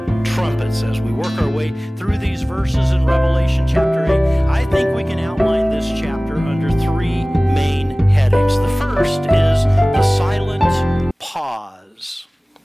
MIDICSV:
0, 0, Header, 1, 4, 480
1, 0, Start_track
1, 0, Tempo, 657895
1, 63, Time_signature, 4, 2, 24, 8
1, 8107, End_track
2, 0, Start_track
2, 0, Title_t, "Upright piano"
2, 0, Program_c, 0, 0
2, 0, Note_on_c, 0, 65, 48
2, 0, Note_on_c, 0, 72, 60
2, 755, Note_off_c, 0, 72, 0
2, 764, Note_off_c, 0, 65, 0
2, 2247, Note_on_c, 0, 72, 78
2, 2262, Note_on_c, 0, 64, 60
2, 2702, Note_off_c, 0, 64, 0
2, 2738, Note_off_c, 0, 72, 0
2, 2744, Note_on_c, 0, 76, 78
2, 2747, Note_on_c, 0, 67, 59
2, 2958, Note_off_c, 0, 67, 0
2, 2979, Note_off_c, 0, 76, 0
2, 2982, Note_on_c, 0, 67, 59
2, 2984, Note_on_c, 0, 74, 80
2, 3422, Note_off_c, 0, 67, 0
2, 3423, Note_off_c, 0, 74, 0
2, 3450, Note_on_c, 0, 74, 75
2, 3452, Note_on_c, 0, 67, 55
2, 3897, Note_off_c, 0, 67, 0
2, 3937, Note_on_c, 0, 67, 64
2, 3938, Note_on_c, 0, 76, 74
2, 3939, Note_off_c, 0, 74, 0
2, 4619, Note_off_c, 0, 67, 0
2, 4619, Note_off_c, 0, 76, 0
2, 6076, Note_on_c, 0, 71, 87
2, 6086, Note_on_c, 0, 62, 58
2, 6529, Note_off_c, 0, 62, 0
2, 6542, Note_on_c, 0, 74, 77
2, 6567, Note_off_c, 0, 71, 0
2, 6567, Note_on_c, 0, 65, 65
2, 6776, Note_on_c, 0, 76, 88
2, 6782, Note_off_c, 0, 65, 0
2, 6793, Note_off_c, 0, 74, 0
2, 6801, Note_on_c, 0, 67, 64
2, 7129, Note_off_c, 0, 67, 0
2, 7134, Note_on_c, 0, 77, 78
2, 7153, Note_off_c, 0, 76, 0
2, 7162, Note_on_c, 0, 69, 64
2, 7252, Note_off_c, 0, 77, 0
2, 7254, Note_on_c, 0, 79, 81
2, 7267, Note_off_c, 0, 69, 0
2, 7285, Note_on_c, 0, 71, 68
2, 7725, Note_off_c, 0, 71, 0
2, 7740, Note_on_c, 0, 81, 92
2, 7753, Note_off_c, 0, 79, 0
2, 7771, Note_on_c, 0, 72, 77
2, 8107, Note_off_c, 0, 72, 0
2, 8107, Note_off_c, 0, 81, 0
2, 8107, End_track
3, 0, Start_track
3, 0, Title_t, "Steel-string acoustic guitar"
3, 0, Program_c, 1, 25
3, 0, Note_on_c, 1, 60, 47
3, 57, Note_on_c, 1, 45, 63
3, 64, Note_on_c, 1, 65, 56
3, 304, Note_off_c, 1, 65, 0
3, 309, Note_off_c, 1, 60, 0
3, 309, Note_on_c, 1, 57, 45
3, 312, Note_on_c, 1, 60, 50
3, 318, Note_on_c, 1, 65, 52
3, 776, Note_off_c, 1, 57, 0
3, 779, Note_on_c, 1, 55, 49
3, 901, Note_off_c, 1, 55, 0
3, 901, Note_on_c, 1, 57, 45
3, 1016, Note_off_c, 1, 65, 0
3, 1025, Note_on_c, 1, 65, 56
3, 1510, Note_off_c, 1, 60, 0
3, 1519, Note_on_c, 1, 60, 49
3, 1965, Note_off_c, 1, 65, 0
3, 1970, Note_off_c, 1, 60, 0
3, 1993, Note_off_c, 1, 45, 0
3, 1993, Note_off_c, 1, 57, 0
3, 1997, Note_on_c, 1, 48, 65
3, 2241, Note_on_c, 1, 62, 47
3, 2476, Note_on_c, 1, 55, 51
3, 2712, Note_off_c, 1, 62, 0
3, 2714, Note_on_c, 1, 52, 54
3, 2719, Note_off_c, 1, 48, 0
3, 2721, Note_on_c, 1, 62, 52
3, 2968, Note_on_c, 1, 64, 59
3, 3198, Note_off_c, 1, 62, 0
3, 3199, Note_on_c, 1, 43, 55
3, 3207, Note_on_c, 1, 62, 55
3, 3445, Note_on_c, 1, 48, 57
3, 3681, Note_off_c, 1, 48, 0
3, 3684, Note_on_c, 1, 47, 53
3, 3888, Note_off_c, 1, 52, 0
3, 3891, Note_off_c, 1, 43, 0
3, 3894, Note_off_c, 1, 62, 0
3, 3922, Note_off_c, 1, 47, 0
3, 3925, Note_on_c, 1, 45, 70
3, 4170, Note_on_c, 1, 60, 49
3, 4398, Note_off_c, 1, 55, 0
3, 4401, Note_on_c, 1, 55, 55
3, 4632, Note_on_c, 1, 52, 52
3, 4633, Note_off_c, 1, 60, 0
3, 4642, Note_on_c, 1, 60, 56
3, 4877, Note_off_c, 1, 64, 0
3, 4879, Note_on_c, 1, 67, 57
3, 5112, Note_off_c, 1, 60, 0
3, 5112, Note_on_c, 1, 40, 59
3, 5120, Note_on_c, 1, 60, 48
3, 5121, Note_off_c, 1, 45, 0
3, 5360, Note_off_c, 1, 67, 0
3, 5363, Note_on_c, 1, 67, 60
3, 5590, Note_off_c, 1, 60, 0
3, 5599, Note_on_c, 1, 60, 50
3, 5802, Note_off_c, 1, 52, 0
3, 5808, Note_off_c, 1, 60, 0
3, 5827, Note_off_c, 1, 40, 0
3, 5830, Note_on_c, 1, 43, 70
3, 6086, Note_on_c, 1, 62, 60
3, 6311, Note_off_c, 1, 55, 0
3, 6314, Note_on_c, 1, 59, 59
3, 6547, Note_off_c, 1, 62, 0
3, 6552, Note_on_c, 1, 50, 57
3, 6556, Note_on_c, 1, 62, 58
3, 6794, Note_off_c, 1, 67, 0
3, 6797, Note_on_c, 1, 67, 62
3, 7027, Note_off_c, 1, 43, 0
3, 7031, Note_off_c, 1, 62, 0
3, 7037, Note_on_c, 1, 43, 54
3, 7043, Note_on_c, 1, 62, 52
3, 7264, Note_off_c, 1, 67, 0
3, 7272, Note_on_c, 1, 67, 65
3, 7509, Note_off_c, 1, 62, 0
3, 7518, Note_on_c, 1, 62, 54
3, 7718, Note_off_c, 1, 59, 0
3, 7719, Note_off_c, 1, 67, 0
3, 7721, Note_off_c, 1, 43, 0
3, 7722, Note_off_c, 1, 62, 0
3, 7746, Note_off_c, 1, 50, 0
3, 7753, Note_on_c, 1, 41, 71
3, 7755, Note_on_c, 1, 53, 53
3, 7760, Note_on_c, 1, 55, 56
3, 7765, Note_on_c, 1, 60, 54
3, 7770, Note_on_c, 1, 67, 71
3, 7983, Note_off_c, 1, 60, 0
3, 7992, Note_on_c, 1, 60, 54
3, 8107, Note_off_c, 1, 41, 0
3, 8107, Note_off_c, 1, 53, 0
3, 8107, Note_off_c, 1, 55, 0
3, 8107, Note_off_c, 1, 60, 0
3, 8107, Note_off_c, 1, 67, 0
3, 8107, End_track
4, 0, Start_track
4, 0, Title_t, "Upright bass"
4, 0, Program_c, 2, 32
4, 55, Note_on_c, 2, 33, 80
4, 822, Note_off_c, 2, 33, 0
4, 1026, Note_on_c, 2, 33, 86
4, 1218, Note_off_c, 2, 33, 0
4, 1516, Note_on_c, 2, 41, 67
4, 1623, Note_off_c, 2, 41, 0
4, 1635, Note_on_c, 2, 40, 71
4, 1743, Note_off_c, 2, 40, 0
4, 1760, Note_on_c, 2, 38, 55
4, 1866, Note_off_c, 2, 38, 0
4, 1881, Note_on_c, 2, 36, 65
4, 1987, Note_off_c, 2, 36, 0
4, 1998, Note_on_c, 2, 36, 77
4, 2760, Note_off_c, 2, 36, 0
4, 2967, Note_on_c, 2, 36, 78
4, 3344, Note_off_c, 2, 36, 0
4, 3440, Note_on_c, 2, 40, 88
4, 3820, Note_off_c, 2, 40, 0
4, 3919, Note_on_c, 2, 33, 74
4, 4678, Note_off_c, 2, 33, 0
4, 4876, Note_on_c, 2, 33, 81
4, 5255, Note_off_c, 2, 33, 0
4, 5360, Note_on_c, 2, 30, 87
4, 5737, Note_off_c, 2, 30, 0
4, 5829, Note_on_c, 2, 31, 84
4, 6587, Note_off_c, 2, 31, 0
4, 6790, Note_on_c, 2, 31, 88
4, 7168, Note_off_c, 2, 31, 0
4, 7269, Note_on_c, 2, 31, 87
4, 7647, Note_off_c, 2, 31, 0
4, 7752, Note_on_c, 2, 29, 88
4, 8107, Note_off_c, 2, 29, 0
4, 8107, End_track
0, 0, End_of_file